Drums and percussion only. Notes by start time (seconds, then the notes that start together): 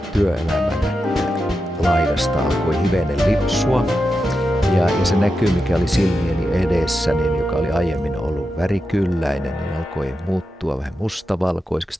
0.03 snare
0.15 brush sweep, kick, snare
0.36 snare
0.48 kick, snare, hi-hat pedal
0.70 snare
0.82 brush sweep, kick, snare
1.15 kick, snare, hi-hat pedal
1.37 snare
1.49 brush sweep, kick, snare
1.83 kick, snare, hi-hat pedal
2.04 snare
2.16 brush sweep, kick, snare
2.38 snare
2.50 kick, snare, hi-hat pedal
2.72 snare
2.84 brush sweep, kick, snare
3.18 kick, snare, hi-hat pedal
3.40 snare
3.53 brush sweep, kick, snare
3.88 kick, snare, hi-hat pedal
4.11 snare
4.24 brush sweep, kick, snare
4.62 kick, snare, hi-hat pedal
4.88 snare, ride
5.03 brush sweep
5.46 kick, snare, hi-hat pedal
5.75 snare
5.92 kick, crash
6.23 cymbal swell